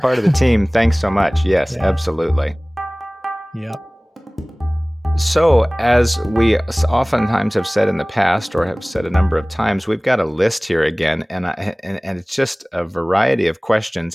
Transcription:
0.34 tabla tin medium
0.34 tabla ge medium
0.84 tabla tin medium
0.84 tabla ge medium
1.08 tabla na soft
1.20 tabla ke medium
1.33 tabla tin medium
1.33 tabla ge medium
1.80 tabla na medium
1.80 tabla ge medium
2.29 tabla tin medium
2.29 tabla ge medium
2.77 tabla na medium
3.01 tabla na medium
3.24 tabla na medium
3.70 tabla tin medium
4.16 tabla te medium
4.27 tabla te soft
4.38 tabla ke medium
4.49 tabla te medium
4.60 tabla tin medium
4.60 tabla ge medium
5.05 tabla tin medium
5.05 tabla ge medium
5.50 tabla tin medium
5.50 tabla ge medium
5.71 tabla na medium
5.92 tabla tin medium
5.92 tabla ge medium
6.14 tabla na medium
6.25 tabla ke medium
6.36 tabla na medium
6.36 tabla ge medium
6.77 tabla tin medium
6.77 tabla ge medium
7.19 tabla na medium
7.59 tabla na medium
7.79 tabla na medium
7.99 tabla tin medium
8.38 tabla te medium
8.48 tabla te medium
8.58 tabla ke medium
8.67 tabla te medium
8.77 tabla te medium
8.86 tabla te medium
8.96 tabla ke medium
9.05 tabla te medium
9.14 tabla na medium
9.14 tabla ge medium

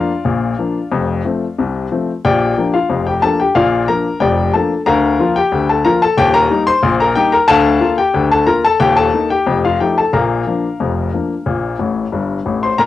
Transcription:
0.00 0.10 F3 soft
0.00 0.11 A#3 soft
0.00 0.11 D4 soft
0.00 1.55 F4 medium
0.00 1.54 D5 medium
0.00 1.54 F5 medium
0.25 0.53 A#1 medium
0.25 0.53 A#2 medium
0.59 0.77 F3 soft
0.59 0.77 A#3 soft
0.59 0.77 D4 soft
0.92 1.20 F1 medium
0.92 1.20 F2 medium
1.25 1.43 F3 soft
1.25 1.43 A3 soft
1.25 1.44 C4 soft
1.58 1.87 C2 medium
1.58 1.86 C3 medium
1.92 2.10 F3 soft
1.92 2.10 A3 soft
1.92 2.10 C4 soft
2.25 2.53 A#1 medium
2.25 2.53 A#2 medium
2.25 2.71 G4 medium
2.25 2.71 D5 medium
2.25 2.64 G5 medium
2.57 2.76 F3 soft
2.57 2.76 A#3 soft
2.57 2.76 D4 soft
2.74 3.05 F4 soft
2.74 3.05 F5 medium
2.90 3.18 F1 medium
2.90 3.18 F2 medium
3.07 3.23 G4 medium
3.07 3.23 G5 medium
3.22 3.41 F3 soft
3.22 3.41 A#3 soft
3.22 3.41 D4 soft
3.22 3.39 A4 medium
3.22 3.39 A5 medium
3.40 3.56 G4 medium
3.40 3.56 G5 medium
3.55 3.84 A#1 medium
3.55 3.84 A#2 medium
3.55 3.87 F4 medium
3.55 3.87 D5 medium
3.55 3.82 F5 medium
3.88 4.06 F3 soft
3.88 4.07 A#3 soft
3.88 4.07 D4 soft
3.88 4.20 A#4 medium
3.88 4.20 A#5 medium
4.20 4.49 F1 medium
4.20 4.49 F2 medium
4.20 4.52 G4 medium
4.20 4.52 D5 medium
4.20 4.52 G5 medium
4.53 4.72 F3 soft
4.53 4.72 A#3 soft
4.53 4.73 D4 soft
4.53 4.85 A4 medium
4.53 4.80 A5 medium
4.86 5.15 D2 medium
4.86 5.15 D3 medium
4.86 5.34 A#4 medium
4.86 5.33 F5 medium
4.86 5.26 A#5 medium
5.19 5.38 F3 medium
5.19 5.38 A#3 soft
5.19 5.38 F4 soft
5.36 5.68 G4 medium
5.36 5.68 G5 medium
5.52 5.81 D2 medium
5.52 5.81 D3 medium
5.69 5.85 A4 medium
5.69 5.86 A5 medium
5.85 6.03 F3 soft
5.85 6.03 A#3 soft
5.85 6.04 F4 medium
5.85 6.01 A#4 medium
5.85 6.02 A#5 medium
6.02 6.18 A4 medium
6.02 6.19 A5 medium
6.18 6.46 D#1 medium
6.18 6.46 D#2 medium
6.18 6.34 G4 medium
6.18 6.35 G5 loud
6.34 6.66 A#4 medium
6.34 6.61 A#5 loud
6.50 6.69 G3 medium
6.50 6.69 A#3 soft
6.50 6.69 D#4 medium
6.67 6.98 C5 medium
6.67 6.94 C6 loud
6.83 7.11 A#1 medium
6.83 7.11 A#2 medium
7.00 7.17 A#4 medium
7.00 7.17 A#5 medium
7.16 7.34 G3 soft
7.16 7.34 A#3 soft
7.16 7.35 D#4 medium
7.16 7.32 G4 medium
7.16 7.33 G5 loud
7.32 7.49 A#4 medium
7.32 7.49 A#5 medium
7.48 7.77 D2 medium
7.48 7.77 D3 medium
7.48 7.95 A4 medium
7.48 7.95 F5 medium
7.48 7.88 A5 loud
7.81 7.99 A#3 medium
7.81 8.00 F4 medium
7.98 8.30 G4 medium
7.98 8.25 G5 medium
8.14 8.43 D2 medium
8.14 8.43 D3 medium
8.31 8.48 A4 medium
8.31 8.48 A5 medium
8.47 8.65 A#3 soft
8.47 8.65 F4 soft
8.47 8.63 A#4 medium
8.47 8.64 A#5 medium
8.65 8.81 A4 medium
8.65 8.81 A5 medium
8.80 9.09 D#1 medium
8.80 9.09 D#2 medium
8.80 8.97 G4 medium
8.80 8.97 G5 loud
8.96 9.28 A4 medium
8.96 9.28 A5 loud
9.14 9.32 A#3 soft
9.14 9.32 D#4 soft
9.30 9.62 G4 medium
9.30 9.57 G5 medium
9.47 9.75 F1 medium
9.47 9.75 F2 medium
9.65 9.80 F4 medium
9.65 9.81 F5 medium
9.80 9.99 F3 soft
9.80 9.99 A3 soft
9.80 10.00 D#4 soft
9.80 9.96 G4 medium
9.80 9.97 G5 medium
9.98 10.14 A4 medium
9.98 10.14 A5 medium
10.13 10.42 A#1 medium
10.13 10.42 A#2 medium
10.13 12.09 A#4 medium
10.13 12.09 F5 medium
10.13 12.08 A#5 medium
10.47 10.65 F3 soft
10.47 10.65 A#3 soft
10.47 10.66 D4 soft
10.80 11.08 F1 medium
10.80 11.08 F2 medium
11.14 11.32 F3 soft
11.14 11.32 A#3 soft
11.14 11.32 D4 soft
11.46 11.74 A#1 medium
11.46 11.74 A#2 medium
11.79 12.04 A1 medium
11.79 12.04 A2 medium
12.12 12.37 G1 medium
12.12 12.37 G2 medium
12.46 12.71 A1 medium
12.46 12.71 A2 soft
12.63 12.79 C5 medium
12.63 12.79 C6 medium
12.78 12.87 A#2 medium
12.78 12.87 D4 medium
12.78 12.87 A#4 medium
12.78 12.87 A#5 loud

